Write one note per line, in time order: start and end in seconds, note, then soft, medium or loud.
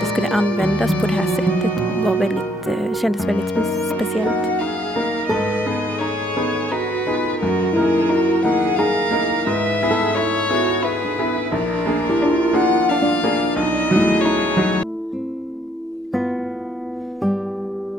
0.00 0.58 A#2 soft
0.00 0.49 G#3 soft
0.00 0.19 A#4 soft
0.00 0.60 D5 medium
0.19 0.64 F4 soft
0.31 0.58 F4 soft
0.31 0.58 A#4 soft
0.60 3.14 D#2 soft
0.60 2.80 F#4 soft
0.60 1.50 D5 medium
0.89 1.36 F#3 soft
1.18 1.48 F3 soft
1.46 1.95 F#3 soft
1.46 2.37 D#5 soft
1.77 2.25 A#2 soft
2.07 2.54 F#4 soft
2.36 2.83 A#4 soft
2.66 3.09 F#4 soft
2.94 3.19 A#4 soft
3.18 3.54 F#2 soft
3.18 4.25 A#4 medium
3.55 4.22 A#3 soft
3.55 4.22 D#4 soft
3.55 4.22 A#4 soft
3.89 4.43 D#4 soft
3.89 4.62 F#4 soft
4.23 4.92 A#3 soft
4.23 4.92 D#4 soft
4.23 4.93 A#4 soft
4.23 4.60 F#5 medium
4.58 5.13 D#4 soft
4.58 4.96 G#4 soft
4.58 5.27 F5 medium
4.95 5.27 A#3 soft
4.95 5.27 D#4 soft
4.95 5.33 A#4 soft
4.95 5.28 A#4 soft
5.28 5.64 G#2 soft
5.28 5.67 B4 medium
5.28 6.01 D#5 medium
5.66 6.32 B3 soft
5.66 6.32 D#4 soft
5.66 6.73 G#4 medium
5.66 6.33 G#4 soft
5.99 6.53 D#4 soft
5.99 6.72 C#5 medium
6.36 7.03 B3 soft
6.36 7.03 D#4 soft
6.36 7.03 G#4 soft
6.71 7.24 D#4 soft
6.71 7.10 F#4 soft
6.71 7.40 B4 medium
7.07 7.38 B3 soft
7.07 7.38 D#4 soft
7.07 7.42 F4 soft
7.07 7.39 G#4 soft
7.40 7.76 F#2 soft
7.40 7.75 F#4 medium
7.40 8.44 A#4 medium
7.76 8.40 A#3 soft
7.76 8.40 D#4 soft
7.76 8.12 G#4 soft
7.76 8.40 A#4 soft
8.10 8.60 D#4 soft
8.10 8.44 F#4 soft
8.42 9.09 A#3 soft
8.42 9.09 D#4 soft
8.42 8.80 G#4 medium
8.42 9.09 A#4 soft
8.42 8.77 F#5 medium
8.76 9.30 D#4 medium
8.76 9.50 A#4 medium
8.76 9.46 F5 medium
9.11 9.43 A#3 soft
9.11 9.44 D#4 soft
9.11 9.44 A#4 soft
9.47 9.81 G#2 medium
9.47 9.85 B4 medium
9.47 10.16 E5 medium
9.82 10.47 B3 soft
9.82 10.47 E4 soft
9.82 10.47 G#4 soft
9.82 10.19 G#4 medium
10.15 10.67 E4 medium
10.15 10.51 E4 medium
10.15 10.86 C#5 medium
10.50 11.14 B3 soft
10.50 11.14 E4 soft
10.50 10.87 F#4 medium
10.50 11.14 G#4 soft
10.83 11.34 E4 medium
10.83 11.22 G#4 medium
10.83 11.52 B4 medium
11.19 11.49 B3 soft
11.19 11.50 E4 soft
11.19 11.55 E4 medium
11.19 11.50 G#4 soft
11.52 11.86 A#1 medium
11.52 12.23 D4 medium
11.52 12.57 A#4 medium
11.86 12.50 A#3 soft
11.86 12.51 D4 soft
11.86 12.51 G#4 soft
12.22 12.72 D4 medium
12.22 12.91 F4 medium
12.53 13.18 A#3 soft
12.53 13.18 D4 soft
12.53 13.18 G#4 soft
12.53 12.91 F#5 medium
12.89 13.57 D4 medium
12.89 13.41 D4 medium
12.89 13.57 F5 medium
13.24 13.54 A#3 soft
13.24 13.54 D4 soft
13.24 13.54 G#4 soft
13.56 13.89 B1 medium
13.56 13.93 D#4 medium
13.56 14.23 D#5 medium
13.91 14.52 F#3 soft
13.91 14.53 D#4 soft
13.91 14.53 F#4 soft
13.91 14.83 G#4 medium
14.22 14.74 D#4 medium
14.22 14.83 C#5 medium
14.57 14.83 F#3 soft
14.57 14.83 D#4 soft
14.57 14.83 F#4 soft